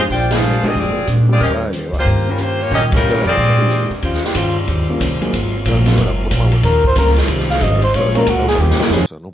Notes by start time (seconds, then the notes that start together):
0.10 A#1 A#2 G#3 D4 F4 G4 C5 D5 G5, kick, open hi-hat
0.31 D4 G#4 C5 F5, snare, ride
0.43 A#2 G#3 D4 G4
0.63 A1 G#3 C4 D4 F4 G4 G#4 D#5, open hi-hat
0.75 F1 A#2 G#3 C4 D4 F4 G4 G#4 D5, kick, open hi-hat
1.07 A#2 G#3 D4 G4, closed hi-hat
1.28 G3 C4 C#4 F4 G4 G#4 D5
1.40 D#2 D#3 C#4 G4 A#4 C5 D#5, kick, open hi-hat
1.73 D#3 C#4 G4 C5, closed hi-hat
1.92 C#2, open hi-hat
1.98 A#3 F4 G4 C5
2.05 G2 D#3 C#4 G4 C5, kick, open hi-hat
2.26 G3 C4 C#4 F4 A#4
2.38 D#3 A#3 C#4 F4 G4 C5, closed hi-hat
2.61 A#3 F4 G4 C#5
2.70 A#2 D#3 G3 C4 C#4 F4 G4 A#4 C5 D#5, kick, open hi-hat
2.92 G3 C#4 F4 A#4, kick, ride
3.03 D#3 C#4 G4 C5
3.25 F2 C4 F4 G#4 D5, open hi-hat
3.36 A#2 G#3 D4 G4, kick, open hi-hat
3.58 G#3 C4 D4 G4
3.70 A#2 G#3 D4 G4, closed hi-hat
3.90 muted upright bass stroke, open hi-hat
4.01 D#2 C#3 D#3 G3 C4 C#4 F4 G4 C5, kick, ride
4.14 snare
4.24 G4, snare
4.35 G2 D#3 C#4 F4 G4 C5, kick, hi-hat pedal, ride
4.67 D#2 D#3 C#4 G4 C5, kick, ride
4.89 G3 A#3 C4 C#4 F4
5.00 C2 D#3 C#4 G4 C5, kick, hi-hat pedal, ride
5.20 F#3 A#3 C4 D#4 G#4, muted upright bass stroke, ride
5.32 G#1 G#2 C3 F#3 A#3 C4 F4, kick, ride
5.65 A#1 G#2 F#3 C4 F4, kick, hi-hat pedal, ride
5.86 F#3 A#3 C4 D#4 F4, snare, ride
5.97 F#1 G#2 F#3 C4 F4, kick, ride
6.30 A#1 G#2 F#3 C4 F4, kick, hi-hat pedal, ride
6.52 ride
6.62 D#2 D#3 G3 C4 C#4 G4 A#4 C5, kick, ride
6.84 C5, kick
6.96 C#2 D#3 G3 A#3 C4 C#4 F4 G4 A#4 C5, kick, hi-hat pedal, ride
7.07 snare
7.16 snare, ride
7.28 C2 D#3 C#4 G4 C5, kick, ride
7.39 snare
7.50 F5, snare
7.61 G#1 D#3 C#4 G4 C5 D#5, kick, hi-hat pedal, ride
7.82 C5, ride
7.93 A#1 A#2 G#3 A#3 C#4 F4 C#5, kick, ride
8.14 G#3 A#3 C4 C#4 F4 A#4, ride
8.25 C#2 A#2 G#3 C#4 F4 F#4, kick, hi-hat pedal, ride
8.48 G#4, snare
8.57 D#2 D#3 G3 A#3 C4 C#4 F4 G4
8.61 G4 C5
8.70 snare
8.78 A#3, muted upright bass stroke, snare
8.90 F2 D#3 C#4 G4 C5, snare, hi-hat pedal